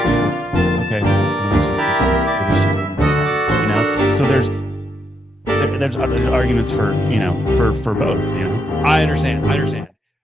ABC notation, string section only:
X:1
M:4/4
L:1/8
Q:1/4=122
K:Gm
V:1 name="String section"
[CDB] z [CDB] z [B,FG] z [B,FG] z | [C=EB] z [CEB] z [D^FA] z [DFA] z | [B,DG] [B,DG] z4 [B,DG] z | [K:Cm] [CEG]3 [CEG]3 [CEG] z |
[A,CG]3 [A,CG]3 [A,CG] z |]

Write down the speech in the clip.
Okay. Well, what am I supposed to like? What does she do in the meantime? You know. So there's there, there's uh, there's arguments for you know for for both. You know. I understand. I understand.